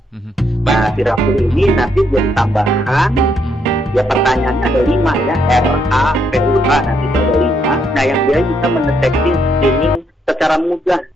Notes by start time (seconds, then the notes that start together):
0.38 A#1
0.69 G#3 D4 F4
0.88 G#1
1.18 G1 G#3 D4 F4
1.38 F1
1.68 G#3 D#4 F4
1.87 G1
2.17 G#3 D#4 F4
2.37 G#1
2.66 G#3 C4 G4
2.86 C2
3.16 D2 G#3 C4 G4
3.36 D#2
3.66 A#3 D4 G4
3.86 G#1
4.15 A#3 D4 G4
4.35 A#1 F3 A#3
4.65 A#3 D4 G#4
4.77 D3 A#3 D4
4.86 G#1
5.14 G1 D#3 A#3 C4 D4 D#4 G#4
5.35 F1
5.64 C4 D#4 G#4
5.85 G1
6.15 C4 D#4 G#4
6.34 G#1 F3 C4 F4
6.64 G#3 C4 G4
6.75 D#3 C4 D#4
6.84 C2 D3 G#3 D4
7.14 D2 D#3 G#3 A#3 C4 D#4 G4
7.34 D#2
7.64 A#3 D4 G4
7.84 G#1
8.14 A#3 D4 G4
8.33 A#1 F3 A#3
8.64 A#3 D4 G#4
8.76 D3 A#3 D4
8.83 C2
9.06 F3 F4
9.14 D2 D#3 A#3 C4 D4 D#4 G#4
9.34 F1
9.63 C4 D#4 G#4
9.83 G1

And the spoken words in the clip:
Mhm, mhm. Baik. Nah si rapuh ini Hmm. nanti jadi tambahan Mhm. ya pertanyaannya ada lima ya R A P U nanti itu ada lima. Oke. Nah yang dia bisa mendeteksi screening secara mudah